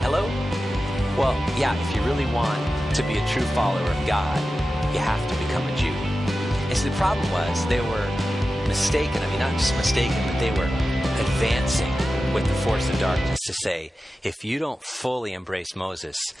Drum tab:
CC |----------------|----------------|----------------|----------------|
HH |o---o---o---o---|o---o---o---o---|o---o---o---o---|o---o---o---o---|
SD |----o-------oo--|----o-------o---|----o-------o---|----oo------o---|
BD |o-----o-o-o-----|o-----o-o-o-----|o-----o-o-o-----|o-----o-o-o-----|

CC |----------------|x---x---x---x---|x---x---x---x---|
HH |o---o---o---o---|----------------|----------------|
SD |----o-------oo--|----o-------o---|----o-------o---|
BD |o-----o-o-o-----|o-o-----o-o---o-|o-o-----o-o---o-|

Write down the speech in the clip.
Hello? Well, yeah, if you really want to be a true follower of God, you have to become a Jew. And so the problem was they were mistaken. I mean, not just mistaken, but they were advancing with the force of darkness to say, if you don't fully embrace Moses,